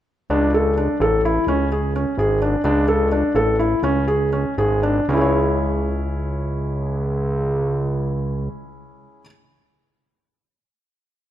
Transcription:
0, 0, Header, 1, 3, 480
1, 0, Start_track
1, 0, Tempo, 469484
1, 306, Time_signature, 5, 3, 24, 8
1, 3185, Tempo, 488202
1, 4625, Tempo, 527241
1, 10751, End_track
2, 0, Start_track
2, 0, Title_t, "Felt piano"
2, 0, Program_c, 0, 0
2, 310, Note_on_c, 0, 62, 70
2, 504, Note_off_c, 0, 62, 0
2, 555, Note_on_c, 0, 69, 56
2, 747, Note_off_c, 0, 69, 0
2, 791, Note_on_c, 0, 62, 57
2, 985, Note_off_c, 0, 62, 0
2, 1036, Note_on_c, 0, 69, 64
2, 1227, Note_off_c, 0, 69, 0
2, 1279, Note_on_c, 0, 64, 62
2, 1469, Note_off_c, 0, 64, 0
2, 1516, Note_on_c, 0, 61, 69
2, 1707, Note_off_c, 0, 61, 0
2, 1758, Note_on_c, 0, 68, 58
2, 1948, Note_off_c, 0, 68, 0
2, 2001, Note_on_c, 0, 61, 60
2, 2190, Note_off_c, 0, 61, 0
2, 2238, Note_on_c, 0, 68, 65
2, 2428, Note_off_c, 0, 68, 0
2, 2473, Note_on_c, 0, 62, 60
2, 2665, Note_off_c, 0, 62, 0
2, 2710, Note_on_c, 0, 62, 75
2, 2904, Note_off_c, 0, 62, 0
2, 2947, Note_on_c, 0, 69, 59
2, 3143, Note_off_c, 0, 69, 0
2, 3190, Note_on_c, 0, 62, 64
2, 3379, Note_off_c, 0, 62, 0
2, 3421, Note_on_c, 0, 69, 69
2, 3613, Note_off_c, 0, 69, 0
2, 3655, Note_on_c, 0, 64, 57
2, 3849, Note_off_c, 0, 64, 0
2, 3894, Note_on_c, 0, 61, 79
2, 4090, Note_off_c, 0, 61, 0
2, 4129, Note_on_c, 0, 68, 63
2, 4330, Note_off_c, 0, 68, 0
2, 4376, Note_on_c, 0, 61, 61
2, 4579, Note_off_c, 0, 61, 0
2, 4626, Note_on_c, 0, 68, 70
2, 4816, Note_off_c, 0, 68, 0
2, 4852, Note_on_c, 0, 62, 62
2, 5047, Note_off_c, 0, 62, 0
2, 5087, Note_on_c, 0, 61, 53
2, 5125, Note_on_c, 0, 64, 56
2, 5162, Note_on_c, 0, 68, 56
2, 5198, Note_on_c, 0, 73, 57
2, 8824, Note_off_c, 0, 61, 0
2, 8843, Note_off_c, 0, 64, 0
2, 8861, Note_off_c, 0, 68, 0
2, 8879, Note_off_c, 0, 73, 0
2, 10751, End_track
3, 0, Start_track
3, 0, Title_t, "Analog synth bass"
3, 0, Program_c, 1, 38
3, 305, Note_on_c, 1, 37, 81
3, 906, Note_off_c, 1, 37, 0
3, 1023, Note_on_c, 1, 33, 88
3, 1424, Note_off_c, 1, 33, 0
3, 1503, Note_on_c, 1, 37, 80
3, 2104, Note_off_c, 1, 37, 0
3, 2224, Note_on_c, 1, 32, 87
3, 2624, Note_off_c, 1, 32, 0
3, 2701, Note_on_c, 1, 37, 84
3, 3301, Note_off_c, 1, 37, 0
3, 3412, Note_on_c, 1, 33, 86
3, 3810, Note_off_c, 1, 33, 0
3, 3886, Note_on_c, 1, 37, 82
3, 4500, Note_off_c, 1, 37, 0
3, 4623, Note_on_c, 1, 32, 84
3, 5015, Note_off_c, 1, 32, 0
3, 5085, Note_on_c, 1, 37, 83
3, 8185, Note_off_c, 1, 37, 0
3, 10751, End_track
0, 0, End_of_file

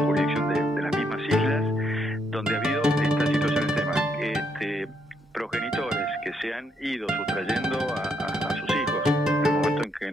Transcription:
0, 0, Header, 1, 2, 480
1, 0, Start_track
1, 0, Tempo, 776197
1, 822, Time_signature, 2, 2, 24, 8
1, 1299, Tempo, 757576
1, 2739, Tempo, 791557
1, 4179, Tempo, 767263
1, 6112, End_track
2, 0, Start_track
2, 0, Title_t, "Guzheng"
2, 0, Program_c, 0, 107
2, 0, Note_on_c, 0, 50, 40
2, 0, Note_on_c, 0, 57, 27
2, 0, Note_on_c, 0, 72, 60
2, 0, Note_on_c, 0, 74, 54
2, 102, Note_on_c, 0, 62, 32
2, 221, Note_on_c, 0, 65, 27
2, 340, Note_on_c, 0, 69, 32
2, 572, Note_on_c, 0, 67, 54
2, 810, Note_on_c, 0, 45, 43
2, 814, Note_off_c, 0, 69, 0
2, 819, Note_off_c, 0, 72, 0
2, 822, Note_on_c, 0, 69, 62
2, 949, Note_off_c, 0, 57, 0
2, 1001, Note_off_c, 0, 74, 0
2, 1065, Note_off_c, 0, 62, 0
2, 1182, Note_off_c, 0, 65, 0
2, 1299, Note_off_c, 0, 50, 0
2, 1527, Note_on_c, 0, 77, 66
2, 1644, Note_on_c, 0, 74, 69
2, 1766, Note_on_c, 0, 50, 50
2, 1767, Note_off_c, 0, 74, 0
2, 1768, Note_off_c, 0, 45, 0
2, 1769, Note_on_c, 0, 74, 73
2, 1806, Note_off_c, 0, 74, 0
2, 1809, Note_on_c, 0, 74, 53
2, 1848, Note_off_c, 0, 74, 0
2, 1851, Note_on_c, 0, 74, 58
2, 1894, Note_off_c, 0, 74, 0
2, 1897, Note_on_c, 0, 74, 43
2, 1934, Note_off_c, 0, 74, 0
2, 1936, Note_on_c, 0, 74, 54
2, 1993, Note_off_c, 0, 74, 0
2, 1995, Note_on_c, 0, 74, 44
2, 2030, Note_off_c, 0, 74, 0
2, 2032, Note_on_c, 0, 74, 53
2, 2047, Note_off_c, 0, 67, 0
2, 2080, Note_off_c, 0, 74, 0
2, 2083, Note_on_c, 0, 74, 48
2, 2129, Note_off_c, 0, 74, 0
2, 2132, Note_on_c, 0, 74, 53
2, 2168, Note_off_c, 0, 74, 0
2, 2170, Note_on_c, 0, 74, 50
2, 2200, Note_off_c, 0, 69, 0
2, 2221, Note_off_c, 0, 74, 0
2, 2224, Note_on_c, 0, 74, 55
2, 2255, Note_off_c, 0, 74, 0
2, 2258, Note_on_c, 0, 74, 46
2, 2300, Note_off_c, 0, 74, 0
2, 2303, Note_on_c, 0, 74, 61
2, 2356, Note_off_c, 0, 74, 0
2, 2359, Note_on_c, 0, 74, 53
2, 2457, Note_on_c, 0, 86, 33
2, 2473, Note_on_c, 0, 84, 39
2, 2481, Note_on_c, 0, 81, 68
2, 2584, Note_off_c, 0, 77, 0
2, 2723, Note_on_c, 0, 79, 71
2, 3207, Note_off_c, 0, 86, 0
2, 3213, Note_off_c, 0, 50, 0
2, 3277, Note_off_c, 0, 84, 0
2, 3370, Note_off_c, 0, 81, 0
2, 3440, Note_on_c, 0, 77, 51
2, 3495, Note_off_c, 0, 74, 0
2, 3558, Note_off_c, 0, 79, 0
2, 3560, Note_on_c, 0, 79, 54
2, 3670, Note_off_c, 0, 79, 0
2, 3673, Note_off_c, 0, 77, 0
2, 3673, Note_on_c, 0, 77, 62
2, 3800, Note_off_c, 0, 77, 0
2, 3800, Note_on_c, 0, 78, 62
2, 3885, Note_off_c, 0, 78, 0
2, 3885, Note_on_c, 0, 79, 62
2, 4390, Note_on_c, 0, 77, 61
2, 4511, Note_off_c, 0, 79, 0
2, 4513, Note_on_c, 0, 79, 63
2, 4642, Note_off_c, 0, 79, 0
2, 4644, Note_on_c, 0, 79, 68
2, 4683, Note_off_c, 0, 79, 0
2, 4686, Note_on_c, 0, 79, 47
2, 4734, Note_off_c, 0, 79, 0
2, 4737, Note_on_c, 0, 79, 55
2, 4793, Note_off_c, 0, 79, 0
2, 4795, Note_on_c, 0, 79, 42
2, 4835, Note_off_c, 0, 79, 0
2, 4837, Note_on_c, 0, 79, 47
2, 4887, Note_off_c, 0, 79, 0
2, 4889, Note_on_c, 0, 79, 41
2, 4937, Note_off_c, 0, 79, 0
2, 4939, Note_on_c, 0, 79, 45
2, 4986, Note_off_c, 0, 79, 0
2, 4988, Note_on_c, 0, 79, 43
2, 5026, Note_off_c, 0, 79, 0
2, 5028, Note_on_c, 0, 79, 47
2, 5084, Note_off_c, 0, 79, 0
2, 5086, Note_on_c, 0, 79, 44
2, 5136, Note_off_c, 0, 79, 0
2, 5138, Note_on_c, 0, 79, 49
2, 5174, Note_off_c, 0, 79, 0
2, 5177, Note_on_c, 0, 79, 46
2, 5218, Note_off_c, 0, 79, 0
2, 5220, Note_on_c, 0, 79, 55
2, 5272, Note_off_c, 0, 79, 0
2, 5274, Note_on_c, 0, 79, 52
2, 5394, Note_on_c, 0, 72, 59
2, 5433, Note_off_c, 0, 77, 0
2, 5508, Note_on_c, 0, 74, 60
2, 5621, Note_on_c, 0, 50, 50
2, 5629, Note_off_c, 0, 74, 0
2, 5632, Note_on_c, 0, 74, 76
2, 5750, Note_off_c, 0, 72, 0
2, 5753, Note_on_c, 0, 72, 60
2, 5869, Note_on_c, 0, 69, 70
2, 5982, Note_off_c, 0, 69, 0
2, 5984, Note_on_c, 0, 69, 68
2, 6112, Note_off_c, 0, 50, 0
2, 6112, Note_off_c, 0, 69, 0
2, 6112, Note_off_c, 0, 72, 0
2, 6112, Note_off_c, 0, 74, 0
2, 6112, Note_off_c, 0, 79, 0
2, 6112, End_track
0, 0, End_of_file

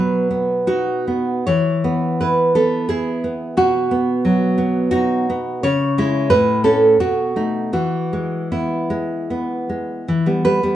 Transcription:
0, 0, Header, 1, 2, 480
1, 0, Start_track
1, 0, Key_signature, 4, "major"
1, 0, Tempo, 752823
1, 935, Time_signature, 3, 2, 24, 8
1, 1403, Tempo, 687285
1, 4763, Tempo, 738007
1, 5243, Tempo, 780234
1, 6683, Tempo, 721154
1, 7122, End_track
2, 0, Start_track
2, 0, Title_t, "Nylon-string guitar"
2, 0, Program_c, 0, 24
2, 0, Note_on_c, 0, 47, 41
2, 0, Note_on_c, 0, 54, 40
2, 0, Note_on_c, 0, 59, 43
2, 0, Note_on_c, 0, 71, 48
2, 187, Note_off_c, 0, 59, 0
2, 195, Note_on_c, 0, 59, 38
2, 414, Note_off_c, 0, 71, 0
2, 428, Note_on_c, 0, 66, 60
2, 431, Note_on_c, 0, 63, 36
2, 678, Note_off_c, 0, 59, 0
2, 681, Note_off_c, 0, 54, 0
2, 685, Note_on_c, 0, 59, 33
2, 910, Note_off_c, 0, 47, 0
2, 912, Note_off_c, 0, 66, 0
2, 934, Note_off_c, 0, 63, 0
2, 934, Note_on_c, 0, 73, 65
2, 937, Note_off_c, 0, 59, 0
2, 940, Note_on_c, 0, 52, 47
2, 1175, Note_on_c, 0, 59, 48
2, 1384, Note_off_c, 0, 73, 0
2, 1407, Note_on_c, 0, 71, 60
2, 1413, Note_on_c, 0, 64, 38
2, 1637, Note_off_c, 0, 71, 0
2, 1644, Note_off_c, 0, 59, 0
2, 1648, Note_on_c, 0, 69, 62
2, 1652, Note_on_c, 0, 59, 44
2, 1876, Note_off_c, 0, 69, 0
2, 1880, Note_off_c, 0, 64, 0
2, 1882, Note_on_c, 0, 68, 69
2, 1889, Note_on_c, 0, 64, 43
2, 2120, Note_off_c, 0, 59, 0
2, 2129, Note_on_c, 0, 59, 36
2, 2338, Note_off_c, 0, 52, 0
2, 2344, Note_off_c, 0, 68, 0
2, 2359, Note_off_c, 0, 64, 0
2, 2359, Note_on_c, 0, 47, 43
2, 2362, Note_on_c, 0, 66, 73
2, 2366, Note_off_c, 0, 59, 0
2, 2598, Note_on_c, 0, 59, 50
2, 2833, Note_on_c, 0, 54, 43
2, 3055, Note_off_c, 0, 59, 0
2, 3063, Note_on_c, 0, 59, 48
2, 3285, Note_off_c, 0, 66, 0
2, 3295, Note_on_c, 0, 66, 77
2, 3303, Note_on_c, 0, 63, 51
2, 3556, Note_off_c, 0, 59, 0
2, 3561, Note_off_c, 0, 54, 0
2, 3564, Note_on_c, 0, 59, 47
2, 3785, Note_off_c, 0, 66, 0
2, 3786, Note_off_c, 0, 47, 0
2, 3800, Note_on_c, 0, 73, 77
2, 3805, Note_on_c, 0, 49, 61
2, 3810, Note_off_c, 0, 63, 0
2, 3816, Note_off_c, 0, 59, 0
2, 4044, Note_on_c, 0, 56, 51
2, 4046, Note_on_c, 0, 64, 61
2, 4254, Note_off_c, 0, 56, 0
2, 4255, Note_off_c, 0, 64, 0
2, 4255, Note_off_c, 0, 73, 0
2, 4262, Note_off_c, 0, 49, 0
2, 4266, Note_on_c, 0, 71, 86
2, 4273, Note_on_c, 0, 45, 59
2, 4501, Note_off_c, 0, 71, 0
2, 4502, Note_on_c, 0, 57, 46
2, 4504, Note_on_c, 0, 69, 69
2, 4507, Note_on_c, 0, 61, 48
2, 4730, Note_off_c, 0, 57, 0
2, 4733, Note_off_c, 0, 61, 0
2, 4745, Note_off_c, 0, 45, 0
2, 4746, Note_off_c, 0, 69, 0
2, 4756, Note_on_c, 0, 47, 47
2, 4756, Note_on_c, 0, 66, 70
2, 4990, Note_on_c, 0, 57, 31
2, 4993, Note_on_c, 0, 63, 36
2, 5214, Note_off_c, 0, 57, 0
2, 5215, Note_off_c, 0, 63, 0
2, 5220, Note_off_c, 0, 66, 0
2, 5225, Note_off_c, 0, 47, 0
2, 5230, Note_on_c, 0, 52, 47
2, 5232, Note_on_c, 0, 66, 52
2, 5476, Note_on_c, 0, 56, 39
2, 5693, Note_off_c, 0, 66, 0
2, 5715, Note_on_c, 0, 59, 35
2, 5715, Note_on_c, 0, 64, 45
2, 5944, Note_off_c, 0, 56, 0
2, 5951, Note_on_c, 0, 56, 38
2, 6177, Note_off_c, 0, 64, 0
2, 6191, Note_off_c, 0, 59, 0
2, 6199, Note_on_c, 0, 59, 37
2, 6432, Note_off_c, 0, 56, 0
2, 6439, Note_on_c, 0, 56, 34
2, 6654, Note_off_c, 0, 52, 0
2, 6679, Note_on_c, 0, 52, 44
2, 6681, Note_off_c, 0, 56, 0
2, 6685, Note_off_c, 0, 59, 0
2, 6797, Note_on_c, 0, 55, 40
2, 6800, Note_off_c, 0, 52, 0
2, 6801, Note_on_c, 0, 59, 41
2, 6916, Note_off_c, 0, 55, 0
2, 6920, Note_on_c, 0, 71, 77
2, 6924, Note_on_c, 0, 55, 49
2, 7036, Note_off_c, 0, 55, 0
2, 7036, Note_off_c, 0, 59, 0
2, 7043, Note_on_c, 0, 55, 42
2, 7046, Note_on_c, 0, 59, 44
2, 7122, Note_off_c, 0, 55, 0
2, 7122, Note_off_c, 0, 59, 0
2, 7122, Note_off_c, 0, 71, 0
2, 7122, End_track
0, 0, End_of_file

